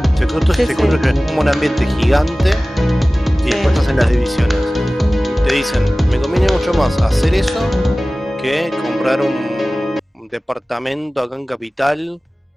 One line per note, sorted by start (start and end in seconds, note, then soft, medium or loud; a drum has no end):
0.04 0.21 C#2 loud
0.04 3.72 C#3 medium
0.04 3.72 E3 medium
0.04 7.94 G#3 medium
0.04 0.36 D#4 medium
0.04 0.36 E4 medium
0.04 0.36 C#5 medium
0.04 3.72 D#5 medium
0.04 kick loud
0.04 closed hi-hat medium
0.17 closed hi-hat medium
0.29 closed hi-hat medium
0.41 0.50 C#2 loud
0.41 0.73 D#4 medium
0.41 0.73 E4 medium
0.41 0.73 C#5 medium
0.41 kick loud
0.41 closed hi-hat medium
0.54 finger snap loud
0.54 closed hi-hat medium
0.66 closed hi-hat soft
0.79 0.95 D#2 medium
0.79 1.10 D#4 medium
0.79 1.10 E4 medium
0.79 1.10 C#5 medium
0.79 closed hi-hat medium
0.91 closed hi-hat medium
1.03 1.20 C#3 loud
1.03 kick medium
1.03 closed hi-hat medium
1.16 1.58 D#4 medium
1.16 1.58 E4 medium
1.16 1.58 C#5 medium
1.16 closed hi-hat soft
1.28 closed hi-hat medium
1.41 1.49 C#2 medium
1.41 closed hi-hat soft
1.53 finger snap loud
1.53 closed hi-hat medium
1.65 1.97 D#4 medium
1.65 1.97 E4 medium
1.65 1.97 C#5 medium
1.65 closed hi-hat medium
1.77 1.94 C2 loud
1.77 closed hi-hat medium
1.90 closed hi-hat medium
2.02 2.19 C#2 loud
2.02 2.34 D#4 medium
2.02 2.34 E4 medium
2.02 2.34 C#5 medium
2.02 kick loud
2.02 closed hi-hat medium
2.15 closed hi-hat medium
2.28 closed hi-hat medium
2.40 2.48 C#2 loud
2.40 2.71 D#4 medium
2.40 2.71 E4 medium
2.40 2.71 C#5 medium
2.40 kick loud
2.40 closed hi-hat medium
2.52 finger snap loud
2.52 closed hi-hat medium
2.64 closed hi-hat soft
2.77 3.03 B1 medium
2.77 3.08 D#4 medium
2.77 3.09 E4 medium
2.77 3.09 B4 medium
2.77 closed hi-hat medium
2.89 closed hi-hat medium
3.02 3.18 C#2 loud
3.02 kick medium
3.02 closed hi-hat medium
3.14 3.56 D#4 medium
3.14 3.56 E4 medium
3.14 3.56 C#5 medium
3.14 closed hi-hat soft
3.26 kick medium
3.26 closed hi-hat medium
3.39 closed hi-hat soft
3.51 finger snap loud
3.51 closed hi-hat medium
3.64 3.72 C#2 medium
3.64 3.75 D#4 medium
3.64 3.76 E4 medium
3.64 3.76 C#5 medium
3.64 closed hi-hat medium
3.76 3.84 G#1 loud
3.76 7.94 B3 medium
3.76 5.73 D#4 medium
3.76 4.29 D#4 medium
3.76 4.29 G#4 medium
3.76 4.29 B4 loud
3.76 kick loud
3.76 closed hi-hat medium
3.88 3.97 G1 medium
3.88 closed hi-hat soft
4.01 4.18 G#1 loud
4.01 kick loud
4.01 closed hi-hat medium
4.13 closed hi-hat medium
4.26 closed hi-hat medium
4.38 4.46 G#1 loud
4.38 4.70 D#4 medium
4.38 4.70 G#4 medium
4.38 4.70 B4 loud
4.38 kick loud
4.38 closed hi-hat medium
4.50 finger snap loud
4.50 closed hi-hat medium
4.63 closed hi-hat soft
4.75 4.92 B1 medium
4.75 5.07 D#4 medium
4.75 5.07 G#4 medium
4.75 5.07 B4 medium
4.75 closed hi-hat medium
4.87 closed hi-hat medium
5.00 5.17 G#2 loud
5.00 kick medium
5.00 closed hi-hat medium
5.12 5.54 D#4 medium
5.12 5.54 G#4 medium
5.12 5.55 B4 medium
5.12 closed hi-hat soft
5.25 closed hi-hat medium
5.37 5.45 G#1 medium
5.37 closed hi-hat soft
5.49 finger snap loud
5.49 closed hi-hat medium
5.62 5.93 D#4 medium
5.62 5.94 G#4 medium
5.62 5.94 B4 medium
5.62 closed hi-hat medium
5.74 5.91 G1 medium
5.74 7.95 C#4 medium
5.74 closed hi-hat medium
5.87 closed hi-hat medium
5.99 6.16 G#1 loud
5.99 6.31 D#4 medium
5.99 6.31 G#4 medium
5.99 6.31 B4 medium
5.99 kick loud
5.99 closed hi-hat medium
6.11 closed hi-hat medium
6.24 closed hi-hat medium
6.36 6.45 G#1 loud
6.36 6.68 D#4 medium
6.36 6.68 G#4 medium
6.36 6.68 B4 loud
6.36 kick medium
6.36 closed hi-hat medium
6.48 finger snap loud
6.48 closed hi-hat loud
6.61 closed hi-hat soft
6.73 6.90 F#1 loud
6.73 7.05 D#4 medium
6.73 7.05 G#4 medium
6.73 7.05 C#5 loud
6.73 closed hi-hat medium
6.86 closed hi-hat soft
6.98 7.07 G#1 loud
6.98 kick medium
6.98 closed hi-hat medium
7.11 7.19 G#1 loud
7.11 7.53 D#4 medium
7.11 7.53 G#4 medium
7.11 7.53 B4 medium
7.11 closed hi-hat soft
7.23 kick medium
7.23 closed hi-hat medium
7.35 7.44 F#1 medium
7.35 closed hi-hat soft
7.48 finger snap loud
7.48 closed hi-hat medium
7.60 7.69 G#1 medium
7.60 7.92 D#4 medium
7.60 7.92 G#4 medium
7.60 7.92 B4 medium
7.60 closed hi-hat medium
7.72 7.81 B1 loud
7.72 closed hi-hat medium
7.85 7.93 C2 medium
7.85 closed hi-hat medium
7.98 9.99 C#3 medium
7.98 9.99 E3 medium
7.98 9.99 G#3 medium
7.98 8.60 D#4 medium
7.98 8.60 E4 medium
7.98 8.61 G#4 medium
7.98 8.61 C#5 medium
7.98 9.99 D#5 medium
8.72 8.82 D#4 medium
8.72 8.82 E4 medium
8.72 8.82 G#4 medium
8.72 8.83 C#5 loud
8.84 9.16 D#4 medium
8.84 9.16 E4 medium
8.84 9.16 G#4 medium
8.84 9.16 C#5 loud
9.21 9.53 D#4 medium
9.21 9.53 E4 medium
9.21 9.53 G#4 medium
9.21 9.53 C#5 loud
9.59 9.90 D#4 medium
9.59 9.90 E4 medium
9.59 9.90 G#4 medium
9.59 9.90 C#5 loud
9.96 9.99 D#4 medium
9.96 9.99 E4 medium